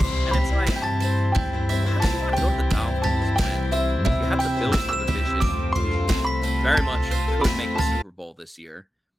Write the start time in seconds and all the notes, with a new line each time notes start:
Already playing: E4 C6
0.00 C2 C3 E3 G3 C4 E4 C5 C7, kick, floor tom, crash, tambourine
0.31 G4 B5 B6, floor tom, tambourine
0.36 G3 C4 E4 C5
0.51 G3 C4 E4 C5
0.67 G2 C3 E3 G3 C4 E4 C5, kick, snare, clap, tambourine
0.76 G5 G6
0.82 A5 A6
1.00 G3 C4 E4 C5, tambourine
1.32 G2 E4 G5 G6, kick, floor tom, tambourine
1.53 G3 C4 E4 C5
1.69 G3 C4 E4 C5 E5, tambourine
1.86 G3 C4 E4 C5
2.00 C2 C3 E3 E4 A5 A6, clap
2.04 G3 C4 E4 C5, kick, snare, tambourine
2.33 G3 G4 G5
2.37 C4 E4 C5 G6, floor tom, tambourine
2.71 G2 C3 E3 G3 C4 E4 C5, kick, floor tom, tambourine
3.02 G3 G4 A5 A6, floor tom, tambourine
3.06 C4 E4 C5
3.21 G3 C4 E4 C5
3.36 C2 C3 E3 G3 C4 E4 C5 G5 G6, kick, snare, clap, tambourine
3.71 G3 C4 E4 C5 E5 E6, tambourine
4.05 C3 E4 E5 E6, kick, floor tom, tambourine
4.22 G3 C4 E4 C5
4.39 G3 C4 E4 C5 E5 G5 G6, tambourine
4.57 G3 C4 E4 C5
4.72 C2 C3 E3 G3 C4 E4 C5 E6 E7, kick, snare, clap, tambourine
4.89 E6
4.93 E7
5.07 G3 C4 E4 G4 C5, floor tom, tambourine
5.25 G3 C4 E4 C5
5.40 F2 F3 A3 C4 F4 A4 D6 D7, kick, floor tom, tambourine
5.72 A3 C4 F4 C6 C7, floor tom, tambourine
5.77 F4 A4
5.91 C4 F4 A4
6.08 C2 F3 A3 C4 F4 A4, kick, snare, clap, tambourine
6.24 B5 B6
6.42 A3 C4 F4 A4, tambourine
6.74 C2 C4 A5 A6, kick, floor tom, tambourine
6.93 C4 F4 A4
7.11 A3 C4 F4 A4 C5, tambourine
7.28 C4 F4 A4
7.41 E2 A3 C4 B5, kick, snare, clap
7.45 F4 A4 B6, tambourine
7.75 A3 C4 F4 A4 A5, floor tom
7.80 A6, tambourine
7.94 C4 F4 A4